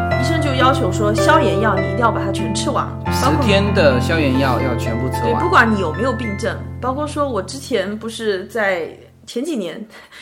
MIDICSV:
0, 0, Header, 1, 2, 480
1, 0, Start_track
1, 0, Key_signature, -1, "major"
1, 0, Tempo, 1018676
1, 281, Tempo, 1145038
1, 761, Tempo, 1295896
1, 1242, Time_signature, 3, 2, 24, 8
1, 2681, Tempo, 1263158
1, 3578, End_track
2, 0, Start_track
2, 0, Title_t, "Harp"
2, 0, Program_c, 0, 46
2, 0, Note_on_c, 0, 41, 45
2, 0, Note_on_c, 0, 57, 38
2, 0, Note_on_c, 0, 64, 40
2, 0, Note_on_c, 0, 67, 49
2, 0, Note_on_c, 0, 72, 81
2, 0, Note_on_c, 0, 74, 84
2, 0, Note_on_c, 0, 77, 68
2, 0, Note_on_c, 0, 79, 77
2, 50, Note_on_c, 0, 48, 40
2, 53, Note_on_c, 0, 76, 75
2, 277, Note_off_c, 0, 64, 0
2, 282, Note_on_c, 0, 64, 41
2, 435, Note_off_c, 0, 72, 0
2, 519, Note_off_c, 0, 74, 0
2, 523, Note_off_c, 0, 67, 0
2, 524, Note_on_c, 0, 74, 70
2, 528, Note_on_c, 0, 67, 43
2, 767, Note_off_c, 0, 76, 0
2, 770, Note_off_c, 0, 64, 0
2, 771, Note_on_c, 0, 76, 58
2, 775, Note_on_c, 0, 64, 33
2, 930, Note_off_c, 0, 74, 0
2, 995, Note_off_c, 0, 57, 0
2, 999, Note_on_c, 0, 57, 31
2, 1094, Note_off_c, 0, 79, 0
2, 1247, Note_off_c, 0, 41, 0
2, 1247, Note_on_c, 0, 81, 40
2, 1251, Note_on_c, 0, 41, 41
2, 1265, Note_off_c, 0, 48, 0
2, 1268, Note_off_c, 0, 67, 0
2, 1319, Note_on_c, 0, 48, 41
2, 1403, Note_on_c, 0, 53, 37
2, 1418, Note_off_c, 0, 77, 0
2, 1470, Note_off_c, 0, 57, 0
2, 1475, Note_on_c, 0, 57, 37
2, 1564, Note_on_c, 0, 60, 42
2, 1640, Note_off_c, 0, 64, 0
2, 1644, Note_on_c, 0, 64, 38
2, 1726, Note_on_c, 0, 69, 38
2, 1817, Note_on_c, 0, 72, 38
2, 1911, Note_off_c, 0, 76, 0
2, 1916, Note_on_c, 0, 76, 36
2, 2013, Note_off_c, 0, 81, 0
2, 2018, Note_on_c, 0, 81, 37
2, 2116, Note_on_c, 0, 84, 35
2, 2215, Note_on_c, 0, 88, 31
2, 2316, Note_on_c, 0, 93, 33
2, 2427, Note_on_c, 0, 96, 34
2, 2848, Note_off_c, 0, 41, 0
2, 2917, Note_off_c, 0, 48, 0
2, 3003, Note_off_c, 0, 53, 0
2, 3077, Note_off_c, 0, 57, 0
2, 3169, Note_off_c, 0, 60, 0
2, 3239, Note_off_c, 0, 93, 0
2, 3239, Note_off_c, 0, 96, 0
2, 3240, Note_off_c, 0, 69, 0
2, 3240, Note_off_c, 0, 72, 0
2, 3242, Note_off_c, 0, 64, 0
2, 3242, Note_off_c, 0, 88, 0
2, 3243, Note_off_c, 0, 76, 0
2, 3245, Note_off_c, 0, 84, 0
2, 3246, Note_off_c, 0, 81, 0
2, 3578, End_track
0, 0, End_of_file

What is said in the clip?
医生就要求说，消炎药你一定要把它全吃完。十天的消炎药要全部吃完。对，不管你有没有病症，包括说我之前不是在前几年，